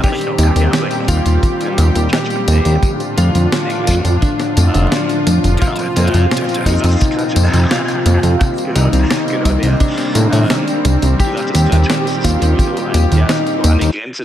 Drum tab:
HH |xxxxxxxxxxxxxxxx|xxxxxxxxxxxxxxxx|xxxxxxxxxxxxxxxx|xxxxxxxxxxxxxxxx|
TB |xxxxxxxxxxxxxxxx|xxxxxxxxxxxxxxxx|xxxxxxxxxxxxxxxx|xxxxxxxxxxxxxxxx|
SD |----o-------o---|----o----o--o---|----o-------o---|----o----o--o---|
BD |o-----o-o-------|o-----o-o-------|o-----o-o-------|o-----o-o-------|

HH |xxxxxxxxxxxxxxxx|
TB |xxxxxxxxxxxxxxxx|
SD |----o-------o---|
BD |o-----o-o-------|